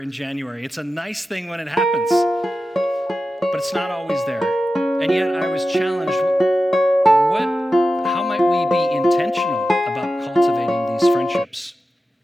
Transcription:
1.77 A#4
2.10 F4
2.44 G#4
2.76 C#5
3.10 G#4
3.42 C#5
3.75 G#4
4.09 C#5
4.41 A#4
4.75 C#4
5.09 F#4
5.41 C#5
5.74 F#4
6.07 C#5
6.40 F#4
6.73 C#5
7.06 A4
7.39 C4
7.72 F4
8.05 C5
8.39 F4
8.71 C5
9.04 F4
9.37 C5
9.70 G#4
10.03 C#4
10.35 F4
10.68 C#5
11.02 F4
11.35 C#5

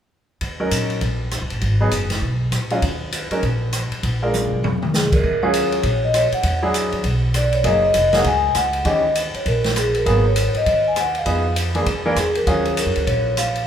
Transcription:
0.41 D#2, kick, ride
0.60 F#3 C#4 D#4 A#4
0.71 A#2, hi-hat pedal, ride
0.90 ride
1.01 A#1, kick, ride
1.31 cross-stick, hi-hat pedal, ride
1.42 C#2
1.50 A1, ride
1.61 G#1, kick, ride
1.80 F#3 B3 D#4 G#4
1.91 F#1, hi-hat pedal, ride
2.10 snare, ride
2.22 B1, kick
2.52 A#2, cross-stick, hi-hat pedal, ride
2.70 F#3 C#4 D#4 F4, ride
2.82 D#2, kick, ride
3.12 hi-hat pedal, ride
3.31 F#3 C#4 D#4 A#4, muted upright bass stroke, ride
3.42 A#1, kick, ride
3.73 cross-stick, hi-hat pedal, ride
3.91 muted upright bass stroke, ride
4.03 A#1, kick, ride
4.22 G#3 D4 F4 A#4
4.33 hi-hat pedal, high tom
4.52 B1
4.63 F1, high tom
4.82 mid tom
4.94 G#4, snare, hi-hat pedal
5.12 A#4, kick, crash
5.24 D#2 A#4, kick
5.43 F#3 C#4 F4 G#4 C#5
5.54 hi-hat pedal, ride
5.72 C#5, ride
5.83 A#1, kick, ride
6.04 D#5
6.14 C#5, cross-stick, hi-hat pedal, ride
6.32 F#5, muted upright bass stroke, ride
6.43 E2, kick, ride
6.62 F#3 D4 E4 G#4
6.74 hi-hat pedal, ride
6.92 D#2, ride
7.04 B1, kick, ride
7.34 D5, cross-stick, hi-hat pedal, ride
7.53 C#5, ride
7.64 F#1 F#3 A#3 D#4 G#4 D#5, kick, ride
7.85 D#5
7.94 F1, hi-hat pedal, ride
8.13 F#3 A#3 D#4 G#4 F#5, snare, ride
8.24 C#2 G#5, kick, ride
8.55 C#2 F#5, cross-stick, hi-hat pedal, ride
8.73 ride
8.85 D#2 E3 C#4 D#4 G4 D#5, kick, ride
9.15 hi-hat pedal, ride
9.34 C#5, muted upright bass stroke, ride
9.46 A#1 A#4, kick, ride
9.64 snare, ride
9.76 G#4, cross-stick, hi-hat pedal, ride
9.95 A#4, ride
10.05 G#1 F#3 A#3 B3 G#4 A#4, kick, ride
10.28 C#5
10.36 hi-hat pedal, ride
10.54 D#5, muted upright bass stroke, ride
10.66 D#2, kick, ride
10.88 G#5
10.96 F#5, cross-stick, hi-hat pedal, ride
11.15 F5, ride
11.26 F2 F3 B3 D#4 G#4, kick, ride
11.56 hi-hat pedal, ride
11.75 E3 A#3 D4 G#4, ride
11.86 E2, kick, ride
12.05 E3 A#3 D4 A#4
12.16 E2 G#4, cross-stick, hi-hat pedal, ride
12.35 A#4, ride
12.47 D#2 F#3 C#4 F4 G#4, kick, ride
12.65 ride
12.77 A#4, hi-hat pedal, ride
12.86 F2
12.96 D2, ride
13.07 A#1 C#5, kick, ride
13.37 F5, cross-stick, hi-hat pedal, ride
13.55 ride

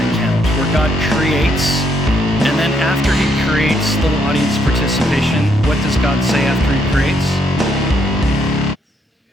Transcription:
Already playing: B2 F#3 B3
0.10 A1 A2 E3
0.44 A1 A2 E3 A3, kick, open hi-hat
0.77 F#1 F#2 C#3 F#3, kick
1.10 snare, open hi-hat
1.42 F#1 F#2 C#3 F#3, kick
1.75 open hi-hat
2.07 A1 A2 E3 A3, kick
2.39 C#2 C#3 G#3 C#4, snare, open hi-hat
3.03 C#1 C#2 G#2 C#3, kick, crash
3.69 G#1 G#2 D#3 G#3, snare, open hi-hat
4.01 C#1 C#2 G#2 C#3, kick
4.35 open hi-hat
4.66 B1 B2 F#3 B3, kick
4.98 E1 E2 B2 E3, snare, open hi-hat
5.31 C#1 C#2 G#2
5.63 C#1 C#2 G#2 C#3, kick, open hi-hat
5.96 B1 B2 F#3 B3, kick
6.28 snare, open hi-hat
6.61 C#1 C#2 G#2 C#3, kick
6.92 F#1 F#2 C#3 F#3, kick, open hi-hat
7.57 C#1 C#2 G#2 C#3, snare, open hi-hat
7.90 G1 G2 D3 G3, kick
8.22 C#1 C#2 G#2 C#3, kick, open hi-hat

